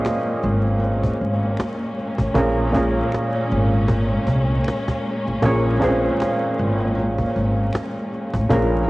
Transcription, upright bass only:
0.44 1.08 G#1 medium
1.21 1.53 G#1 medium
2.19 2.33 A1 medium
2.35 3.00 A#1 loud
3.52 4.16 G#1 loud
4.27 4.60 C2 loud
5.27 5.41 A1 medium
5.43 6.07 A#1 medium
6.59 7.23 G#1 medium
7.36 7.68 G#1 medium
8.34 8.48 A1 medium
8.51 8.90 A#1 loud

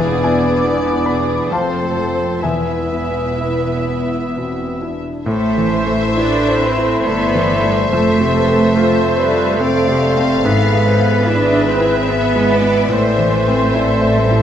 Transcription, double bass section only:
0.00 1.48 E1 medium
1.52 2.41 F1 soft
2.41 5.04 E1 soft
5.25 7.01 A1 medium
7.05 7.90 G1 medium
7.90 9.59 F1 medium
9.60 10.42 F1 medium
10.43 12.91 G#1 medium
12.91 14.42 A1 medium

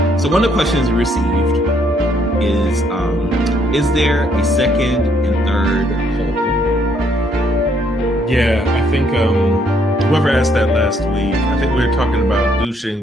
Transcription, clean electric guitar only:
0.00 0.31 A#2 medium
0.00 0.32 A3 medium
0.00 0.32 D4 medium
0.00 0.30 F4 medium
0.31 0.64 A3 soft
0.31 0.64 D4 medium
0.31 0.65 F4 medium
0.64 0.98 A#2 medium
0.64 0.98 A3 medium
0.64 0.98 D4 medium
0.64 0.97 F4 medium
0.98 1.31 D4 soft
0.98 1.32 F4 medium
1.31 1.65 A#2 medium
1.31 1.64 D4 medium
1.31 1.63 F4 medium
1.64 1.97 A3 soft
1.64 1.98 D4 soft
1.64 1.98 F4 soft
1.97 2.31 A#2 medium
1.97 2.32 A3 medium
1.97 2.31 D4 medium
1.97 2.29 F4 medium
2.31 2.66 A3 soft
2.31 2.65 D4 soft
2.31 2.65 F4 medium
2.65 2.98 A#2 medium
2.65 2.98 D4 medium
2.65 2.97 F4 medium
2.98 3.31 A3 soft
2.98 3.32 D4 soft
2.98 3.32 F4 soft
3.31 3.65 A#2 medium
3.31 3.66 A3 medium
3.31 3.65 D4 medium
3.31 3.64 F4 medium
3.65 3.99 D4 medium
3.65 3.99 F4 medium
3.98 4.32 A#2 medium
3.98 4.32 D4 medium
3.98 4.30 F4 medium
4.31 4.65 A3 soft
4.31 4.66 D4 soft
4.31 4.65 F4 medium
4.65 4.99 A#2 medium
4.65 4.99 A3 medium
4.65 4.99 D4 medium
4.65 4.98 F4 medium
4.99 5.34 A3 soft
4.99 5.33 D4 soft
4.99 5.32 F4 soft
5.32 5.66 A#2 medium
5.32 5.64 D4 medium
5.32 5.64 F4 medium
5.65 5.97 F3 soft
5.65 5.98 A#3 soft
5.65 5.99 D4 soft
5.98 6.32 G2 medium
5.98 6.32 F3 medium
5.98 6.32 A#3 medium
5.98 6.30 D4 loud
6.31 6.64 F3 soft
6.31 6.65 A#3 soft
6.31 6.65 D4 medium
6.65 6.99 G2 medium
6.65 6.99 F3 medium
6.65 6.99 A#3 medium
6.65 6.97 D4 medium
6.98 7.32 F3 soft
6.98 7.33 A#3 medium
6.98 7.32 D4 soft
7.32 7.66 G2 medium
7.32 7.66 F3 medium
7.32 7.65 A#3 medium
7.32 7.64 D4 medium
7.65 7.98 F3 soft
7.65 7.99 A#3 medium
7.65 7.99 D4 medium
7.98 8.32 G2 medium
7.98 8.33 F3 medium
7.98 8.33 A#3 medium
7.98 8.31 D4 medium
8.32 8.65 F3 soft
8.32 8.65 A#3 soft
8.32 8.66 D4 medium
8.66 8.99 D#3 medium
8.66 9.00 A#3 medium
8.66 9.00 D4 medium
8.66 8.98 G4 medium
9.00 9.32 A#3 soft
9.00 9.33 D4 medium
9.00 9.33 G4 medium
9.33 9.66 D#3 medium
9.33 9.67 A#3 medium
9.33 9.66 D4 medium
9.33 9.65 G4 medium
9.66 9.99 A#3 soft
9.66 10.00 D4 soft
9.66 9.99 G4 medium
10.00 10.33 D#3 medium
10.00 10.34 A#3 medium
10.00 10.33 D4 medium
10.00 10.32 G4 medium
10.33 10.66 A#3 soft
10.33 10.66 D4 soft
10.33 10.66 G4 soft
10.66 11.00 D#3 medium
10.66 11.00 A#3 medium
10.66 11.00 D4 medium
10.66 10.98 G4 medium
11.00 11.33 A#3 soft
11.00 11.33 D4 soft
11.00 11.33 G4 soft
11.33 11.66 A#2 medium
11.33 11.67 F3 medium
11.33 11.67 A3 medium
11.33 11.65 D4 medium
11.66 11.99 F3 soft
11.66 12.00 D4 medium
12.00 12.33 A#2 medium
12.00 12.33 F3 medium
12.00 12.32 D4 medium
12.33 12.65 F3 soft
12.33 12.65 A3 soft
12.33 12.65 D4 soft

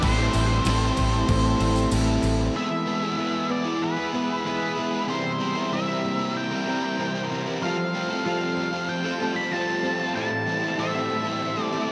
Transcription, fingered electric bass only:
0.03 0.28 A1 medium
0.35 0.59 A1 loud
0.65 0.90 A1 loud
0.98 1.22 A1 medium
1.29 1.54 A1 loud
1.60 1.85 A1 medium
1.92 2.17 A1 loud
2.23 2.48 A1 medium

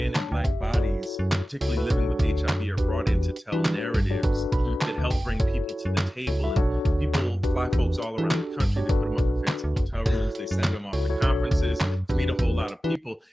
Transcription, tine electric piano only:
0.00 0.51 D4 medium
0.00 0.15 F#4 medium
0.00 0.15 A4 medium
0.00 0.16 B4 medium
0.15 0.31 C#5 soft
0.15 0.31 A5 medium
0.32 0.44 B4 medium
0.32 0.44 G5 medium
0.45 0.60 G4 medium
0.45 0.60 E5 medium
0.61 0.72 F#4 medium
0.61 0.89 D5 medium
0.73 1.42 E4 medium
0.73 1.42 F#4 medium
0.73 1.42 A4 medium
0.73 1.43 C#5 medium
1.61 1.74 E4 medium
1.61 1.74 F#4 medium
1.61 1.74 A4 medium
1.61 1.74 C#5 medium
1.77 1.90 E4 loud
1.77 1.89 F#4 medium
1.77 1.89 A4 medium
1.77 1.90 B4 medium
1.90 2.62 D4 medium
1.90 2.62 F#4 medium
1.90 2.62 A4 medium
1.90 2.62 C#5 medium
2.77 3.36 D4 medium
2.77 3.36 F#4 medium
2.77 3.36 G4 medium
2.77 3.36 B4 medium
3.52 3.96 D4 medium
3.52 3.96 F#4 medium
3.52 3.96 G4 medium
3.52 3.96 B4 loud
4.10 4.22 D4 medium
4.10 4.22 F#4 medium
4.10 4.23 G4 medium
4.10 4.24 C#5 medium
4.23 5.17 D4 medium
4.23 5.17 F#4 medium
4.23 5.17 A4 medium
4.23 5.17 B4 loud
4.52 4.80 B5 medium
4.82 5.09 A5 medium
5.11 5.38 G5 medium
5.39 6.08 E4 medium
5.39 6.08 F#4 medium
5.39 6.08 A4 medium
5.39 6.09 C#5 loud
6.27 6.40 E4 medium
6.27 6.40 F#4 medium
6.27 6.40 A4 medium
6.27 6.40 C#5 medium
6.43 6.56 E4 medium
6.43 6.55 F#4 medium
6.43 6.55 A4 medium
6.43 6.57 E5 medium
6.56 7.27 D4 medium
6.56 7.28 F#4 medium
6.56 7.28 A4 medium
6.56 7.28 C#5 loud
7.43 8.02 D4 medium
7.43 8.02 F#4 medium
7.43 8.02 G4 medium
7.43 8.02 B4 medium
8.17 8.61 D4 medium
8.17 8.61 F#4 medium
8.17 8.62 G4 medium
8.17 8.62 A4 medium
8.76 8.88 D4 medium
8.76 8.88 F#4 medium
8.76 8.89 G4 medium
8.76 8.89 C#5 loud
8.89 9.83 D4 medium
8.89 9.83 F#4 medium
8.89 9.83 A4 medium
8.89 9.83 B4 loud
10.05 10.74 E4 medium
10.05 10.74 F#4 medium
10.05 10.74 A4 medium
10.05 10.75 C#5 medium
10.93 11.06 E4 medium
10.93 11.06 F#4 medium
10.93 11.06 A4 medium
10.93 11.06 C#5 medium
11.09 11.22 E4 medium
11.09 11.21 F#4 medium
11.09 11.21 A4 medium
11.09 11.21 C#5 loud
11.22 11.93 D4 medium
11.22 11.94 F#4 medium
11.22 11.94 A4 medium
11.22 11.94 C#5 loud
12.09 12.68 D4 medium
12.09 12.68 F#4 medium
12.09 12.68 G4 medium
12.09 12.68 B4 loud
12.84 12.96 D4 medium
12.84 12.96 F#4 medium
12.84 12.96 G4 medium
12.84 12.96 B4 loud

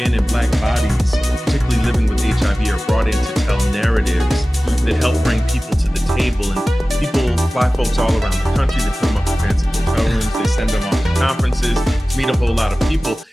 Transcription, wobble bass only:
0.19 0.51 B1 loud
1.13 1.35 B1 loud
1.94 2.29 B1 loud
3.02 3.24 B1 loud
3.97 4.29 B1 loud
4.68 4.89 B1 loud
4.91 5.23 D#2 loud
5.72 6.07 E1 loud
6.80 7.02 E1 medium
7.75 8.07 E1 loud
8.69 8.90 E1 loud
9.50 9.85 E1 loud
10.58 10.80 E1 loud
11.52 11.85 E1 loud
12.81 13.03 E1 loud

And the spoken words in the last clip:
in in black bodies, particularly living with HIV, are brought in to tell narratives mm-hmm. that help bring people to the table. And people fly folks all around the country. They put them up at fancy hotel rooms. they send them off to yeah. conferences to meet a whole lot of people.